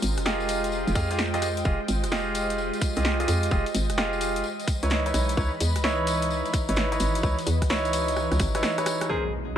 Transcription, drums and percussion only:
0.02 open hi-hat loud
0.02 tambourine medium
0.17 cross-stick medium
0.17 closed hi-hat medium
0.17 tambourine soft
0.26 snare loud
0.26 tambourine medium
0.40 tambourine soft
0.49 open hi-hat loud
0.49 tambourine medium
0.64 closed hi-hat medium
0.64 tambourine soft
0.72 tambourine medium
0.87 closed hi-hat soft
0.87 tambourine soft
0.95 kick loud
0.95 open hi-hat loud
0.95 tambourine medium
1.11 closed hi-hat medium
1.11 tambourine soft
1.19 snare loud
1.19 tambourine medium
1.34 closed hi-hat soft
1.34 tambourine soft
1.42 cross-stick medium
1.42 open hi-hat loud
1.42 tambourine medium
1.57 closed hi-hat medium
1.57 tambourine soft
1.65 kick loud
1.65 tambourine medium
1.88 open hi-hat loud
1.88 tambourine medium
2.03 cross-stick soft
2.03 closed hi-hat medium
2.03 tambourine soft
2.12 snare loud
2.12 tambourine soft
2.35 open hi-hat loud
2.35 tambourine loud
2.50 closed hi-hat medium
2.50 tambourine soft
2.58 tambourine soft
2.73 closed hi-hat soft
2.73 tambourine soft
2.81 kick loud
2.81 open hi-hat loud
2.81 tambourine medium
2.96 closed hi-hat medium
2.96 tambourine soft
3.05 snare loud
3.05 tambourine medium
3.20 closed hi-hat medium
3.20 tambourine soft
3.28 open hi-hat loud
3.28 tambourine medium
3.43 closed hi-hat medium
3.43 tambourine soft
3.51 kick loud
3.51 tambourine medium
3.66 open hi-hat medium
3.66 tambourine soft
3.74 open hi-hat loud
3.74 tambourine medium
3.90 cross-stick soft
3.90 closed hi-hat medium
3.90 tambourine soft
3.98 snare loud
3.98 tambourine soft
4.13 tambourine soft
4.21 open hi-hat loud
4.21 tambourine medium
4.36 closed hi-hat medium
4.36 tambourine soft
4.44 tambourine medium
4.60 closed hi-hat soft
4.60 tambourine soft
4.68 kick loud
4.68 open hi-hat loud
4.68 tambourine medium
4.83 closed hi-hat medium
4.83 tambourine soft
4.90 snare loud
4.90 tambourine soft
5.06 closed hi-hat medium
5.06 tambourine soft
5.14 cross-stick medium
5.14 open hi-hat loud
5.14 tambourine medium
5.29 closed hi-hat medium
5.29 tambourine soft
5.37 kick loud
5.37 tambourine soft
5.60 open hi-hat loud
5.60 tambourine medium
5.76 cross-stick medium
5.76 closed hi-hat medium
5.76 tambourine soft
5.84 snare loud
5.84 tambourine soft
6.07 open hi-hat loud
6.07 tambourine medium
6.22 closed hi-hat medium
6.22 tambourine soft
6.30 tambourine medium
6.45 closed hi-hat soft
6.45 tambourine soft
6.54 kick loud
6.54 open hi-hat loud
6.54 tambourine medium
6.68 closed hi-hat medium
6.68 tambourine soft
6.76 snare loud
6.76 tambourine soft
6.92 closed hi-hat medium
6.92 tambourine soft
7.00 open hi-hat loud
7.00 tambourine medium
7.15 closed hi-hat medium
7.15 tambourine soft
7.23 kick loud
7.23 tambourine medium
7.39 open hi-hat medium
7.39 tambourine soft
7.47 open hi-hat loud
7.47 tambourine loud
7.62 kick medium
7.62 cross-stick medium
7.62 closed hi-hat medium
7.62 tambourine soft
7.69 snare loud
7.69 tambourine soft
7.85 closed hi-hat soft
7.85 tambourine soft
7.93 open hi-hat loud
7.93 tambourine medium
8.08 closed hi-hat medium
8.08 tambourine soft
8.16 cross-stick medium
8.16 tambourine medium
8.31 cross-stick medium
8.31 closed hi-hat soft
8.31 tambourine soft
8.40 kick loud
8.40 cross-stick medium
8.40 open hi-hat loud
8.40 tambourine medium
8.55 cross-stick medium
8.55 closed hi-hat medium
8.55 tambourine soft
8.63 cross-stick medium
8.63 snare loud
8.63 tambourine medium
8.78 cross-stick medium
8.78 closed hi-hat medium
8.78 tambourine soft
8.86 cross-stick loud
8.86 open hi-hat loud
8.86 tambourine medium
9.01 cross-stick medium
9.01 closed hi-hat medium
9.01 tambourine soft

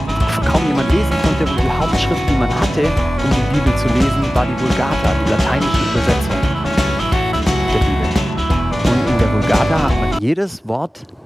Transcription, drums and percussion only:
0.08 snare soft
0.21 kick loud
0.21 snare soft
0.42 snare soft
0.49 snare soft
0.55 kick medium
0.55 snare loud
0.55 hi-hat pedal medium
0.76 snare soft
0.89 kick loud
0.89 snare soft
1.11 snare soft
1.17 snare soft
1.24 kick medium
1.24 snare loud
1.24 hi-hat pedal medium
1.45 snare soft
1.59 kick loud
1.59 snare soft
1.80 snare soft
1.87 snare soft
1.93 kick medium
1.93 snare loud
1.93 hi-hat pedal medium
2.15 snare soft
2.28 kick loud
2.28 snare soft
2.49 snare soft
2.55 snare soft
2.62 kick medium
2.62 snare loud
2.62 hi-hat pedal medium
2.83 snare soft
2.96 kick loud
2.96 snare soft
3.18 snare soft
3.24 snare soft
3.31 kick medium
3.31 snare loud
3.31 hi-hat pedal medium
3.53 snare soft
3.65 kick loud
3.65 snare soft
3.87 snare soft
3.94 snare soft
4.00 kick medium
4.00 snare loud
4.00 hi-hat pedal medium
4.22 snare soft
4.35 kick loud
4.35 snare soft
4.57 snare soft
4.64 snare soft
4.70 kick medium
4.70 snare loud
4.70 hi-hat pedal medium
4.91 snare soft
5.05 kick loud
5.05 snare medium
5.26 snare medium
5.39 kick medium
5.39 snare medium
5.39 hi-hat pedal medium
5.60 snare medium
5.74 kick loud
5.74 snare soft
5.74 crash medium
5.96 snare soft
6.02 snare soft
6.09 kick medium
6.09 snare loud
6.09 hi-hat pedal medium
6.30 snare soft
6.43 kick loud
6.43 snare soft
6.65 snare soft
6.71 snare soft
6.78 kick medium
6.78 snare loud
6.78 hi-hat pedal medium
6.99 snare soft
7.12 kick loud
7.12 snare soft
7.33 snare soft
7.41 snare soft
7.47 kick medium
7.47 snare loud
7.47 hi-hat pedal medium
7.68 snare soft
7.81 kick loud
7.81 snare soft
8.03 snare soft
8.10 snare soft
8.16 kick medium
8.16 snare loud
8.16 hi-hat pedal medium
8.37 snare soft
8.50 kick loud
8.50 snare soft
8.71 snare soft
8.78 snare soft
8.85 kick medium
8.85 snare loud
8.85 hi-hat pedal medium
9.06 snare soft
9.19 kick loud
9.19 snare soft
9.41 snare soft
9.47 snare soft
9.54 kick medium
9.54 snare loud
9.54 hi-hat pedal medium
9.76 snare soft
9.89 kick loud
9.89 snare soft
10.11 snare soft

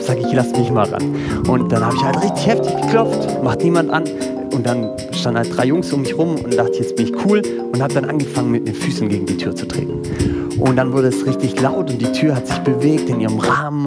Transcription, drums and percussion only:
0.08 maracas medium
0.39 maracas medium
0.54 maracas medium
0.84 maracas medium
1.00 maracas medium
1.30 maracas medium
1.45 maracas medium
1.76 maracas medium
1.91 maracas medium
2.22 maracas medium
2.37 maracas medium
2.68 maracas medium
2.82 maracas medium
3.13 maracas medium
3.29 maracas medium
3.60 maracas medium
3.75 maracas medium
4.06 maracas medium
4.21 maracas medium
4.51 maracas medium
4.67 maracas medium
4.98 maracas medium
5.13 maracas medium
5.44 maracas medium
5.59 maracas medium
5.90 maracas medium
6.05 maracas medium
6.37 maracas medium
6.51 maracas medium
6.83 maracas soft
6.97 maracas medium
7.29 maracas medium
7.44 maracas medium
7.74 maracas medium
7.90 maracas medium
8.20 maracas medium
8.35 maracas medium
8.66 maracas soft
8.81 maracas medium
9.12 maracas medium
9.27 maracas medium
9.58 maracas medium
9.73 maracas medium
10.04 maracas medium
10.19 maracas medium
10.51 maracas soft
10.66 clap medium
10.66 maracas medium
10.97 maracas medium
11.12 clap soft
11.12 maracas medium
11.28 clap soft
11.43 maracas soft
11.58 clap soft
11.58 maracas medium
11.89 maracas soft
12.04 clap soft
12.04 maracas medium
12.36 clap soft
12.36 maracas soft
12.50 clap medium
12.50 maracas medium
12.82 maracas soft
12.97 clap soft
12.97 maracas medium
13.14 clap soft
13.28 maracas soft
13.43 clap medium
13.43 maracas medium

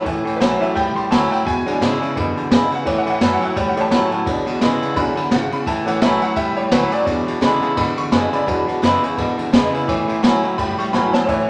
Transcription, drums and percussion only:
0.06 kick loud
0.06 ride medium
0.27 ride medium
0.41 snare loud
0.41 ride medium
0.62 ride medium
0.76 kick loud
0.76 ride medium
0.97 ride medium
1.12 snare loud
1.12 ride loud
1.33 ride medium
1.47 kick loud
1.47 ride medium
1.67 ride medium
1.82 snare loud
1.82 ride medium
2.02 ride medium
2.17 kick loud
2.17 ride medium
2.37 ride medium
2.51 snare loud
2.51 ride medium
2.72 ride medium
2.86 kick loud
2.86 ride medium
3.06 ride medium
3.21 snare loud
3.21 ride medium
3.42 ride medium
3.56 kick loud
3.56 ride medium
3.77 ride medium
3.91 snare loud
3.91 ride medium
4.11 ride medium
4.26 kick loud
4.26 ride medium
4.47 ride medium
4.61 snare loud
4.61 ride medium
4.82 ride medium
4.96 kick loud
4.96 ride medium
5.17 ride medium
5.31 snare loud
5.31 ride medium
5.52 ride medium
5.67 kick loud
5.67 ride medium
5.87 ride medium
6.02 snare loud
6.02 ride medium
6.22 ride medium
6.36 kick loud
6.36 ride medium
6.57 ride medium
6.71 snare loud
6.71 ride loud
6.92 ride medium
7.07 kick loud
7.07 ride loud
7.28 ride medium
7.42 snare loud
7.42 ride loud
7.62 ride medium
7.77 kick loud
7.77 ride loud
7.97 ride medium
8.12 snare loud
8.12 ride medium
8.33 ride medium
8.47 kick loud
8.47 ride medium
8.68 ride medium
8.83 snare loud
8.83 ride medium
9.04 ride medium
9.18 kick loud
9.18 ride medium
9.39 ride medium
9.53 snare loud
9.53 ride medium
9.74 ride medium
9.88 kick loud
9.88 ride medium
10.09 ride medium
10.24 snare loud
10.24 ride loud
10.44 ride medium
10.59 kick loud
10.59 ride medium
10.80 ride medium
10.94 snare medium
11.14 snare medium
11.28 kick loud
11.28 ride medium

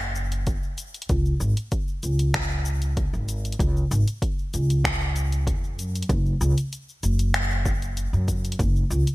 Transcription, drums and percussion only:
0.01 shaker soft
0.15 shaker medium
0.32 closed hi-hat soft
0.32 shaker soft
0.47 kick loud
0.47 closed hi-hat medium
0.47 shaker soft
0.63 shaker soft
0.78 closed hi-hat soft
0.78 shaker medium
0.94 closed hi-hat soft
0.94 shaker soft
1.02 closed hi-hat medium
1.09 kick loud
1.09 closed hi-hat medium
1.09 shaker soft
1.25 shaker soft
1.40 shaker medium
1.57 closed hi-hat soft
1.57 shaker soft
1.72 kick loud
1.72 closed hi-hat medium
1.72 shaker soft
1.88 shaker soft
2.03 closed hi-hat soft
2.03 shaker medium
2.19 closed hi-hat soft
2.19 shaker soft
2.34 finger snap medium
2.34 kick loud
2.34 closed hi-hat medium
2.34 shaker soft
2.50 shaker soft
2.65 shaker medium
2.82 closed hi-hat soft
2.82 shaker soft
2.97 kick loud
2.97 closed hi-hat medium
2.97 shaker soft
3.13 shaker soft
3.29 closed hi-hat soft
3.29 shaker medium
3.45 closed hi-hat soft
3.45 shaker soft
3.52 closed hi-hat medium
3.59 kick loud
3.59 closed hi-hat medium
3.59 shaker soft
3.77 shaker soft
3.91 closed hi-hat soft
3.91 shaker medium
4.08 closed hi-hat soft
4.08 shaker soft
4.22 kick loud
4.22 closed hi-hat medium
4.22 shaker soft
4.39 shaker soft
4.54 closed hi-hat soft
4.54 shaker medium
4.70 closed hi-hat soft
4.70 shaker soft
4.84 finger snap medium
4.84 kick loud
4.84 closed hi-hat medium
4.84 shaker soft
5.01 shaker soft
5.16 closed hi-hat soft
5.16 shaker medium
5.32 closed hi-hat soft
5.32 shaker soft
5.47 kick medium
5.47 closed hi-hat medium
5.47 shaker soft
5.64 shaker soft
5.79 closed hi-hat soft
5.79 shaker medium
5.95 closed hi-hat soft
5.95 shaker soft
6.02 closed hi-hat medium
6.09 kick loud
6.09 closed hi-hat medium
6.09 shaker soft
6.26 shaker soft
6.41 shaker medium
6.58 closed hi-hat soft
6.58 shaker soft
6.73 closed hi-hat medium
6.73 shaker soft
6.89 shaker soft
7.03 closed hi-hat soft
7.03 shaker medium
7.19 closed hi-hat soft
7.19 shaker soft
7.34 finger snap medium
7.34 closed hi-hat medium
7.34 shaker soft
7.51 shaker soft
7.66 kick loud
7.66 shaker medium
7.82 closed hi-hat soft
7.82 shaker soft
7.97 closed hi-hat medium
7.97 shaker soft
8.14 shaker soft
8.28 kick medium
8.28 closed hi-hat soft
8.28 shaker medium
8.45 closed hi-hat soft
8.45 shaker soft
8.52 closed hi-hat medium
8.59 kick loud
8.59 closed hi-hat medium
8.59 shaker soft
8.76 shaker soft
8.91 shaker medium
9.07 closed hi-hat soft
9.07 shaker soft

